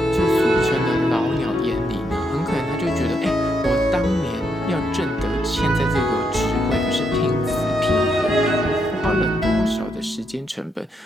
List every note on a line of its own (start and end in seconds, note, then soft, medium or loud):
0.00 0.15 B1 medium
0.00 1.71 C#3 medium
0.00 1.70 E3 medium
0.00 1.69 A3 medium
0.00 0.76 C#4 medium
0.00 0.37 E4 medium
0.00 1.33 G#4 medium
0.00 1.34 A4 medium
0.18 0.53 F#2 medium
0.18 0.39 E4 medium
0.18 1.52 F#4 medium
0.37 0.62 E4 medium
0.37 0.78 F#4 medium
0.56 0.92 B1 loud
0.56 1.01 D#4 medium
0.76 2.69 C#4 medium
0.76 1.16 E4 medium
0.95 1.30 F#2 medium
0.95 1.71 E4 medium
1.14 1.55 D#4 medium
1.32 1.69 B1 medium
1.32 2.10 G#4 medium
1.53 1.72 C#4 medium
1.53 3.96 F#4 medium
1.72 2.08 A1 medium
1.72 9.39 A2 medium
1.72 3.63 A3 medium
1.72 5.54 C#4 medium
1.72 2.30 E4 medium
2.11 2.46 E2 medium
2.11 3.27 G#4 medium
2.11 2.47 G#4 medium
2.30 2.56 E4 medium
2.48 2.85 A1 medium
2.48 2.94 D#4 medium
2.48 2.85 A4 medium
2.69 4.61 C#4 medium
2.87 3.06 E2 medium
2.87 3.46 E4 medium
2.87 3.23 E5 medium
3.25 3.62 A1 medium
3.25 4.03 G#4 medium
3.25 3.62 D#5 medium
3.47 3.65 E4 medium
3.64 4.01 A1 medium
3.64 5.56 A3 medium
3.64 4.23 E4 medium
3.64 4.00 C#5 loud
4.03 4.39 E2 medium
4.03 5.19 G#4 medium
4.03 4.42 B4 medium
4.23 4.49 E4 medium
4.40 4.78 A1 medium
4.40 4.87 D#4 medium
4.40 5.18 A4 medium
4.62 6.34 C#4 medium
4.80 4.98 E2 medium
4.80 5.01 E4 medium
4.80 5.38 E4 medium
5.00 5.19 F#4 medium
5.18 5.54 A1 medium
5.18 7.47 G#4 medium
5.18 5.41 G#4 medium
5.38 5.64 E4 medium
5.38 5.57 A4 medium
5.57 5.93 A1 medium
5.57 9.39 D#3 medium
5.57 7.49 B3 medium
5.57 6.16 D#4 medium
5.57 5.84 B4 medium
5.95 6.32 F#2 medium
5.95 7.11 F#4 medium
5.95 6.32 G#4 medium
6.16 7.30 D#4 medium
6.34 6.70 A1 medium
6.34 8.27 C#4 medium
6.34 6.70 A4 medium
6.54 8.46 B3 medium
6.71 6.91 F#2 medium
6.71 9.48 D#3 medium
6.71 7.26 E5 loud
7.11 7.48 A1 loud
7.11 7.88 F#4 medium
7.31 7.50 D#4 medium
7.48 7.86 A1 medium
7.48 9.41 A3 medium
7.48 7.74 D#4 medium
7.48 8.99 D#5 loud
7.88 8.24 F#2 medium
7.88 8.19 D#4 medium
7.88 8.01 F#4 medium
8.08 8.20 D#4 medium
8.17 8.26 F#4 medium
8.27 8.63 A1 medium
8.27 8.39 C#4 medium
8.27 8.48 G#4 loud
8.46 8.58 B3 medium
8.46 8.67 F#4 medium
8.65 8.83 F#2 medium
8.65 8.89 D#4 medium
8.65 8.93 G#4 medium
8.94 9.39 F#4 medium
9.03 9.39 A1 loud
9.03 9.15 F#4 medium
9.23 9.35 D#4 medium
9.42 9.60 A1 medium
9.42 9.61 A2 medium
9.42 9.61 G#3 medium
9.42 9.60 A3 medium
9.42 9.61 C#4 medium
9.42 9.61 E4 medium
9.42 9.60 E5 medium